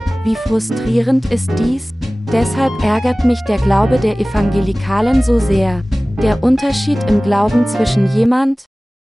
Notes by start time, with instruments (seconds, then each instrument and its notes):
0.06 upright bass F2, brush sweep, snare
0.11 grand piano A4
0.32 grand piano D5, muted upright bass stroke
0.45 upright bass A2, snare, hi-hat pedal
0.69 grand piano D3 A3 B3 F#4, snare
0.84 upright bass B2, brush sweep, snare
1.24 upright bass F#2, snare, hi-hat pedal
1.48 grand piano E3 G#3 D4 F#4, snare
1.63 upright bass E2, brush sweep, snare
2.01 upright bass G#2, snare, hi-hat pedal
2.27 grand piano D#3 G#3 A#3 F#4, snare
2.41 upright bass F#2, grand piano A#5, brush sweep, snare
2.66 grand piano C6
2.79 upright bass F2, grand piano A#5, snare, hi-hat pedal
2.95 grand piano G#5
3.05 grand piano F#5, snare
3.18 upright bass D#2, grand piano F5, brush sweep, snare
3.46 grand piano C#5
3.57 upright bass C2, snare, hi-hat pedal
3.62 grand piano A#4
3.82 grand piano D#3 A#3 C#4 F#4 G4
3.96 upright bass A#1, brush sweep, snare
4.01 grand piano G4
4.25 grand piano A#4
4.35 upright bass A1, grand piano D#3 A#3 C#4 G4, snare, hi-hat pedal
4.74 upright bass G1, brush sweep, snare
5.01 grand piano F5
5.13 upright bass A#1, grand piano D#5, snare, hi-hat pedal
5.39 grand piano D#3 G#3 C4 G4, snare
5.52 upright bass G#1, brush sweep, snare
5.92 upright bass C2, snare, hi-hat pedal
6.05 upright bass G#1
6.18 upright bass G1, grand piano D#3 G#3 C4 G4
6.31 upright bass D#2, brush sweep, snare
6.56 grand piano G#5, muted upright bass stroke
6.69 upright bass G#2, grand piano G5, snare, hi-hat pedal
6.94 grand piano F3 A#3 C4 C5, snare
7.09 upright bass G2, brush sweep, snare
7.47 upright bass A2, grand piano A#4 D5, snare, hi-hat pedal
7.52 grand piano D4 A4
7.74 grand piano F4 C5 D5 F5, snare
7.86 upright bass C3, grand piano G4 C5 E5 G5, brush sweep, snare